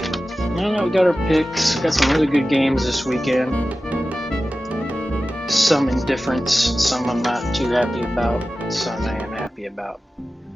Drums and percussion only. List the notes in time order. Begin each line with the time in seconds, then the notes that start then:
0.11 davul high
0.30 davul high
0.38 davul low
0.58 davul high
0.78 davul high
0.90 davul high
0.98 davul high
1.09 davul high
1.17 davul low
1.37 davul high
1.57 davul high
1.68 davul high
1.77 davul high
1.87 davul high
1.96 davul low
2.08 davul high
2.16 davul high
2.26 davul high
2.35 davul high
2.45 davul high
2.54 davul high
2.65 davul high
2.73 davul low
2.94 davul high
3.12 davul high
3.24 davul high
3.33 davul high
3.43 davul high
3.51 davul low
3.71 davul high
3.92 davul high
4.03 davul high
4.12 davul high
4.23 davul high
4.32 davul low
4.52 davul high
4.71 davul high
4.81 davul high
4.90 davul high
5.01 davul high
5.10 davul low
5.29 davul high
5.48 davul high
5.59 davul high
5.67 davul high
5.79 davul high
5.87 davul low
6.07 davul high
6.27 davul high
6.38 davul high
6.46 davul high
6.56 davul high
6.66 davul low
6.85 davul high
7.05 davul high
7.16 davul high
7.25 davul high
7.36 davul high
7.44 davul low
7.64 davul high
7.83 davul high
7.94 davul high
8.03 davul high
8.14 davul high
8.22 davul low
8.41 davul high
8.53 davul high
8.61 davul high
8.81 davul high
8.92 davul high
9.00 davul low
9.20 davul high
9.39 davul high